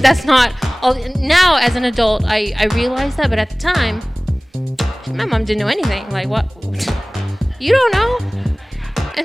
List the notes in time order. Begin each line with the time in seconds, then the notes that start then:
0.11 D2, kick, closed hi-hat, crash
0.24 closed hi-hat
0.37 D1, closed hi-hat
0.50 closed hi-hat
0.63 D2, kick, clap, closed hi-hat
0.77 closed hi-hat
0.89 D1, closed hi-hat
1.02 closed hi-hat
1.15 D2, kick, closed hi-hat
1.28 closed hi-hat
1.41 D1, closed hi-hat
1.54 closed hi-hat
1.67 D2, kick, clap, closed hi-hat
1.80 closed hi-hat
1.93 D1, closed hi-hat
2.07 D1, closed hi-hat
2.20 F2, kick, closed hi-hat
2.33 closed hi-hat
2.46 F1, closed hi-hat
2.59 closed hi-hat
2.71 F2, kick, clap, closed hi-hat
2.85 closed hi-hat
2.98 F1, clap, closed hi-hat
3.11 closed hi-hat
3.24 F2, kick, closed hi-hat
3.37 closed hi-hat
3.50 F1, closed hi-hat
3.63 closed hi-hat
3.76 F2, kick, clap, closed hi-hat
3.89 closed hi-hat
4.01 F1, closed hi-hat
4.15 F1, closed hi-hat
4.27 C2, kick, closed hi-hat
4.41 closed hi-hat
4.54 C3, closed hi-hat
4.67 closed hi-hat
4.80 C2, kick, clap, closed hi-hat
4.93 closed hi-hat
5.06 C3, closed hi-hat
5.20 closed hi-hat
5.32 C2, kick, closed hi-hat
5.45 closed hi-hat
5.58 C3, closed hi-hat
5.72 closed hi-hat
5.84 C2, kick, clap, closed hi-hat
5.98 closed hi-hat
6.11 C3, closed hi-hat
6.23 C3, closed hi-hat
6.37 G1, kick, closed hi-hat
6.50 closed hi-hat
6.62 G2, closed hi-hat
6.75 closed hi-hat
6.88 G1, kick, clap, closed hi-hat
7.02 closed hi-hat
7.15 G2, clap, closed hi-hat
7.28 closed hi-hat
7.41 G1, kick, closed hi-hat
7.54 closed hi-hat
7.66 G2, closed hi-hat
7.80 closed hi-hat
7.93 G1, kick, clap, closed hi-hat
8.06 closed hi-hat
8.19 G2, closed hi-hat
8.32 G2, closed hi-hat
8.46 D2, kick, closed hi-hat
8.58 closed hi-hat
8.71 D1, closed hi-hat
8.84 closed hi-hat
8.97 D2, kick, clap, closed hi-hat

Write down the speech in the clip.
that's not all. Now as an adult, I I realize that, but at the time, my mom didn't know anything. Like what? you don't know.